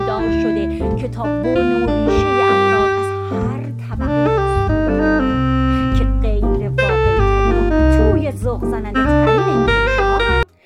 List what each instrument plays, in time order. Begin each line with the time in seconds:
Already playing: upright bass A#1, alto saxophone G4
0.17 upright bass A1, alto saxophone E4
0.28 upright bass D2
0.79 upright bass D2, grand piano G3 C4 F4 A4
0.91 upright bass A#1
1.24 alto saxophone D4
1.44 alto saxophone E4
1.54 upright bass D2, alto saxophone F4
1.85 upright bass A1, alto saxophone D4
2.06 grand piano A3 D4 G4 A#4, alto saxophone G4
2.17 upright bass G2
2.48 grand piano G3 C4 F4 A#4
2.79 upright bass G2
3.30 grand piano G3 C4 F4 A4
3.41 upright bass A#2
3.93 upright bass D2
3.97 alto saxophone C4
4.04 upright bass C2, alto saxophone D4
4.27 alto saxophone A4
4.38 alto saxophone G4
4.56 upright bass G2
4.67 upright bass G1, alto saxophone D#4
4.86 grand piano G3 C4 F4 A4, alto saxophone D4
5.00 alto saxophone D#4
5.20 alto saxophone C4
5.30 upright bass C2
5.80 upright bass B1
5.92 upright bass G1
6.42 grand piano F3 A#3 D#4 G4
6.54 upright bass C2
6.78 alto saxophone C5
6.89 alto saxophone A4
7.04 upright bass G2
7.16 upright bass G1, alto saxophone G4
7.47 grand piano F3 A#3 D#4 G4
7.51 alto saxophone F4
7.70 alto saxophone D#4
7.79 upright bass C2
7.99 grand piano F3 A#3 D#4 G4
8.10 upright bass G2
8.42 upright bass G1
8.62 grand piano F3 A#3 D#4 G4
8.95 alto saxophone C4
9.04 upright bass C2, alto saxophone D4
9.26 alto saxophone A4
9.38 alto saxophone G4
9.54 grand piano F3 A#3 D#4 G4
9.66 upright bass G1, alto saxophone A#4
9.87 alto saxophone C5
9.99 alto saxophone G4
10.19 alto saxophone A#4
10.29 upright bass C2